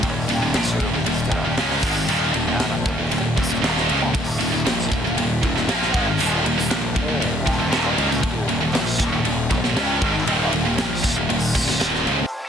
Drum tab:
RD |x-x-x-x-x-x-x-x-|x-x-x-x-x-x-x-x-|x-x-x-x-x-x-x-x-|x-x-x-x-x-x-x-x-|
SD |----o-------oo--|----o-------oo--|----o------ooo--|----o-------o---|
BD |o-----o---o---o-|------o---o-----|o-----o---o---o-|------o---o-----|

RD |x-x-x-x-x-x-x-x-|x-x-x-x-x-x-x-x-|
SD |----o------oo---|----o------ooo--|
BD |o-----o---o---o-|------o---o-----|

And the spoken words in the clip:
収録できたらいいななんて思ってるんですけどもまあ時期的にそうですねもう合気道の合宿なんかもあったりしますし